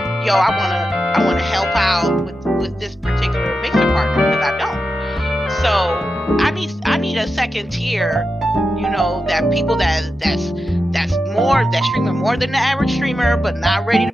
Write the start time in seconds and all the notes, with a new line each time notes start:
Already playing: C4 F4 A4 D5
0.05 A#2
0.33 D4 A4 C5 F5
0.48 G2 F4 C5 D5 G5
0.90 F2 D4 A4 C5 F5
1.16 F3 A#3 C4 D4 A4
1.32 D#2
1.61 D4 G#4 C5 F5
1.75 D2
2.02 F3 G#3 C4 D4 G#4
2.18 C2
2.45 F3 G#3 B3 D4 G4
2.60 G1
3.03 B1 F3 B3 D4 G#4
3.33 G3 D4 D#4 A#4
3.46 C2
3.73 D#3 G3 A#3 D4 D#4 F4 G4 C5
3.89 D2
4.15 D#3 G3 A#3 D4 D#4 G4 D5
4.31 D#2
4.60 G3 D4 D#4 A#4
4.73 C2
5.16 D2 C4 F#4 A4 D5
5.46 A3 D#4 F#4 C5
5.58 D#2
5.88 A3 D#4 G#4 C#5
6.01 F2
6.15 D#2
6.27 C#2 F3 A3 C#4 D#4 G#4
6.43 G#2
6.85 F2 A3 C4 D4
7.26 D2
7.69 A#1
7.99 D5
8.11 A1 E5
8.16 F5
8.41 A5
8.54 F1 G3 G#3 D#4 G#5
8.84 G5
8.97 G1 F5
9.26 D#5
9.39 A#1 G#3 C4 D4 D5
9.68 A#4
9.82 D2
10.24 D#2 F3 G3 D4
10.68 F2
11.09 G2 D5
11.37 F3 G3 D4 F5
11.52 A#2 A#5
11.81 C6
11.94 A2 D#3 G3 C4
12.37 G2
12.79 D2 D#3 F#3 C4
13.23 D#2 D5
13.65 G2 F5
13.92 F3 A3 A#3 G5